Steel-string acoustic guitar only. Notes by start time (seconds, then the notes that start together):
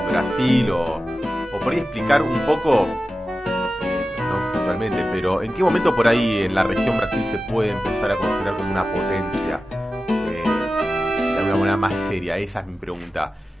0.09 F#3 A3 B3 D4
0.47 F#3 A3 B3 D4
0.86 E2
1.22 E3 G3 B3 E4
1.61 E3 G3 B3 E4
1.98 A2
2.34 A3 B3 C4 E4
2.71 A3 B3 C4 E4
3.09 F#2
3.46 F#3 A#3 C#4 F#4
3.81 F#3 A#3 C#4 F#4
4.17 B2
4.54 F#3 B3 D#4 F#4
4.92 F#3 B3 D#4 F#4
5.30 G2
5.68 A3 B3 D4 G4
6.04 A3 B3 D4 G4
6.41 A2
6.76 A3 C4 E4 G4
7.12 A3 C4 E4 G4
7.48 B2
7.85 A3 B3 E4 F#4
8.22 A3 B3 D#4 F#4
8.58 E2
8.95 G3 B3 D4 E4
9.33 G3 B3 D4 E4
9.71 B2
10.08 A3 B3 E4 F#4
10.45 A3 B3 D#4 F#4
10.81 E2
11.17 G3 B3 D4 E4
11.53 G3 B3 D4 E4
11.90 G3 B3 D4 E4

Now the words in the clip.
Brasil, o, o por ahí explicar un poco no, eh, no puntualmente, pero ¿en qué momento por ahí en la región Brasil se puede empezar a considerar como una potencia? Eh, de alguna manera más seria, esa es mi pregunta.